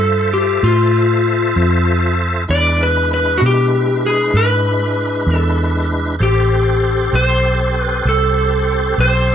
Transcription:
Already playing: fingered electric bass G2, tonewheel organ F4 A4 C5 E5, electric slide guitar A4
0.34 electric slide guitar G4
0.63 fingered electric bass A2, electric slide guitar F4
1.56 fingered electric bass F2
2.48 fingered electric bass E2, tonewheel organ G#3 D4 E4 B4, electric slide guitar D5
2.83 electric slide guitar B4
3.14 electric slide guitar B4
3.38 electric slide guitar F#4
3.42 fingered electric bass B2
3.46 electric slide guitar G4
4.06 electric slide guitar G#4
4.34 fingered electric bass G#2, electric slide guitar B4
5.27 fingered electric bass E2
5.37 electric slide guitar A4
6.19 fingered electric bass A1, tonewheel organ C4 G4 A4 C5, electric slide guitar G4
7.13 fingered electric bass B1, electric slide guitar C5
7.79 electric slide guitar B4
8.05 fingered electric bass C2, electric slide guitar A4
8.98 fingered electric bass B1, electric slide guitar C5

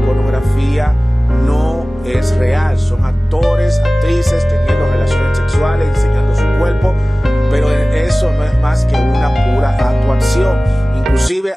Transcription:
Already playing: fretless electric bass G#1, grand piano G3 G#3 A#3 C4 F4 G4 G#4 A#4
0.02 grand piano G#4
0.44 fretless electric bass G1
0.86 fretless electric bass A#1
1.29 grand piano G3 A#3 C4
1.71 fretless electric bass E1
2.14 fretless electric bass F1, grand piano G3 G#3 D#4
2.98 fretless electric bass F1
3.41 fretless electric bass G#1, grand piano D5
3.85 grand piano C5
4.26 fretless electric bass E1, grand piano D5
4.67 fretless electric bass F1, grand piano G#3 D#4 G4 C5
5.11 grand piano A#4
5.53 fretless electric bass F1, grand piano G#4
5.95 fretless electric bass G#1, grand piano G#4
6.38 grand piano G3 G#3 D#4 A#4
6.81 fretless electric bass G1
7.23 fretless electric bass G#1, grand piano G3 A#3 C4 C5
7.67 grand piano D5
8.09 fretless electric bass G1, grand piano D#5
8.52 fretless electric bass A#1
8.93 grand piano G3 A#3 C4 G5
9.15 grand piano G#5
9.36 fretless electric bass G1, grand piano F5
9.78 fretless electric bass G#1, grand piano G3 A#3 C4 D#5
10.22 grand piano A#4
10.65 fretless electric bass G1
11.06 fretless electric bass A#1, grand piano G3 A#3 C4, clean electric guitar G4 A#4

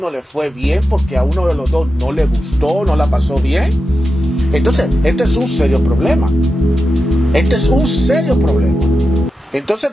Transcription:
0.29 analog synth pad C#3, cabasa
0.47 analog synth pad F#3
0.63 analog synth bass C#2, cabasa
0.82 cabasa
0.98 analog synth pad B3, cabasa
1.15 analog synth bass C#2
1.24 analog synth pad E4
1.32 cabasa
1.50 cabasa
1.66 analog synth bass C#2, cabasa
2.00 cabasa
2.18 analog synth bass G#1, cabasa
2.34 cabasa
2.52 analog synth bass B1, cabasa
2.62 analog synth pad G#4
2.69 cabasa
2.86 analog synth bass C#2, cabasa
3.03 cabasa
3.36 analog synth bass C#2, cabasa
3.55 cabasa
3.71 cabasa
3.88 analog synth bass C#2
4.05 cabasa
4.23 cabasa
4.38 analog synth bass C#2, cabasa
4.73 cabasa
4.91 analog synth bass G#1, cabasa
5.07 cabasa
5.25 analog synth bass B1, cabasa
5.41 cabasa
5.59 analog synth bass C#2, cabasa
5.75 cabasa
6.09 analog synth bass C#2, cabasa
6.27 cabasa
6.44 cabasa
6.61 analog synth bass C#2
6.78 cabasa
6.96 cabasa
7.11 analog synth bass C#2, cabasa
7.45 cabasa
7.63 analog synth bass G#1, cabasa
7.80 cabasa
7.97 analog synth bass B1, cabasa
8.14 cabasa
8.32 analog synth bass C#2, cabasa
8.48 cabasa
8.81 analog synth bass C#2, cabasa
9.00 cabasa
9.16 cabasa

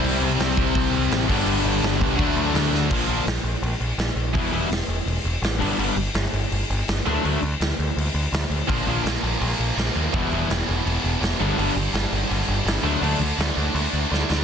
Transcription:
Already playing: distorted electric guitar C3 G3 C4, overdriven electric guitar C3 G3 C4 E4
0.03 picked electric bass C2, crash
0.22 picked electric bass C2, crash
0.39 picked electric bass C2, snare, crash
0.57 picked electric bass C2, kick, crash
0.75 picked electric bass C2, kick, crash
0.93 picked electric bass C2, crash
1.11 picked electric bass A1, snare, crash
1.27 picked electric bass G1, overdriven electric guitar G2 D3 G3 B3, distorted electric guitar G2 D3 G3, kick, crash
1.31 overdriven electric guitar D4
1.46 picked electric bass G1, crash
1.64 picked electric bass G1, crash
1.82 picked electric bass G1, snare, crash
2.01 picked electric bass C2, kick, crash
2.16 picked electric bass D2, distorted electric guitar D3 A3, overdriven electric guitar D3 F#3, kick, crash
2.20 overdriven electric guitar A3 D4, distorted electric guitar D4
2.36 picked electric bass D2, crash
2.54 picked electric bass D2, snare, crash
2.71 picked electric bass D2, snare
2.91 picked electric bass A#1, overdriven electric guitar A#2 D3 F3 A#3 D4, kick, crash
3.08 picked electric bass A#1, overdriven electric guitar A#2 D3 F3 A#3 D4, crash
3.26 picked electric bass A#1, snare, crash
3.43 picked electric bass A#1, crash
3.62 picked electric bass A#1, crash
3.80 picked electric bass A#1, crash
3.98 picked electric bass A#1, snare, crash
4.15 picked electric bass A#1, crash
4.34 picked electric bass E1, distorted electric guitar E2 B2, overdriven electric guitar E3 G3 B3 E4, kick, crash
4.51 picked electric bass E1, distorted electric guitar E2 B2, overdriven electric guitar E3 G3 B3 E4, crash
4.70 picked electric bass E1, snare, crash
4.88 picked electric bass E1, crash
5.06 picked electric bass E1, crash
5.24 picked electric bass E1, crash
5.42 picked electric bass A1, snare, crash
5.59 picked electric bass G1, overdriven electric guitar G2 D3 G3 B3 D4, crash
5.78 picked electric bass G1, overdriven electric guitar G2 D3 G3 B3 D4, crash
5.96 picked electric bass G1, crash
6.14 picked electric bass G1, snare, crash
6.33 picked electric bass G1, crash
6.51 picked electric bass G1, crash
6.70 picked electric bass G1, crash
6.88 picked electric bass G1, snare, crash
7.06 picked electric bass D2, overdriven electric guitar D3 F#3 A3 D4, crash
7.24 picked electric bass D2, overdriven electric guitar D3 F#3 A3 D4, crash
7.42 picked electric bass D2, crash
7.60 picked electric bass D2, snare, crash
7.79 picked electric bass D2, crash
7.96 picked electric bass D2, crash
8.14 picked electric bass D2, crash
8.32 picked electric bass D2, snare, crash
8.50 picked electric bass D2, crash
8.68 picked electric bass A#1, overdriven electric guitar A#2 D3 F3 A#3 D4, distorted electric guitar A#2 F3 A#3, kick, crash
8.86 picked electric bass A#1, overdriven electric guitar A#2 D3 F3 A#3 D4, crash
9.03 picked electric bass A#1, distorted electric guitar A#2 F3 A#3, crash
9.07 snare
9.23 picked electric bass A#1, distorted electric guitar A#2 F3 A#3, crash
9.38 picked electric bass A#1, distorted electric guitar A#2 F3 A#3, crash
9.59 picked electric bass A#1, crash
9.76 picked electric bass A#1, distorted electric guitar A#2 F3 A#3, snare, crash
9.94 picked electric bass D#2, distorted electric guitar A#2 F3 A#3, crash
10.12 picked electric bass E1, distorted electric guitar E2 B2 E3, overdriven electric guitar E3 G3 B3, kick, crash
10.16 overdriven electric guitar E4
10.31 picked electric bass E1, distorted electric guitar E2 B2, overdriven electric guitar E3 G3 B3 E4, crash
10.49 picked electric bass E1, distorted electric guitar E2 B2 E3, snare, crash
10.67 picked electric bass E1, distorted electric guitar E2 B2 E3, crash
10.84 picked electric bass E1, distorted electric guitar E2 B2 E3, crash
11.04 picked electric bass E1, crash
11.20 picked electric bass E1, distorted electric guitar E2 B2 E3, snare, crash
11.38 picked electric bass G1, distorted electric guitar G2 D3 G3, overdriven electric guitar G2 D3 G3 B3, crash
11.43 overdriven electric guitar D4
11.56 picked electric bass G1, distorted electric guitar G2 D3 G3, overdriven electric guitar G2 D3 G3 B3 D4, crash
11.75 picked electric bass G1, crash
11.93 picked electric bass G1, distorted electric guitar G2 D3 G3, snare, crash
12.12 picked electric bass G1, distorted electric guitar G2 D3 G3, crash
12.28 picked electric bass G1, distorted electric guitar G2 D3 G3, crash
12.48 picked electric bass G1, crash
12.65 picked electric bass G1, distorted electric guitar G2 D3 G3, snare, crash
12.83 picked electric bass D2, distorted electric guitar D3 A3 D4, overdriven electric guitar D3 F#3 A3 D4, crash
13.01 picked electric bass D2, distorted electric guitar D3 A3 D4, overdriven electric guitar D3 F#3 A3 D4, crash
13.19 picked electric bass D2, crash
13.37 picked electric bass D2, distorted electric guitar D3 A3 D4, snare, crash
13.56 picked electric bass D2, distorted electric guitar D3 A3 D4, crash
13.74 picked electric bass D2, distorted electric guitar D3 A3 D4, crash
13.93 picked electric bass D2, crash
14.10 picked electric bass D2, distorted electric guitar D3 A3 D4, snare
14.29 picked electric bass D2, distorted electric guitar D3 A3 D4, snare

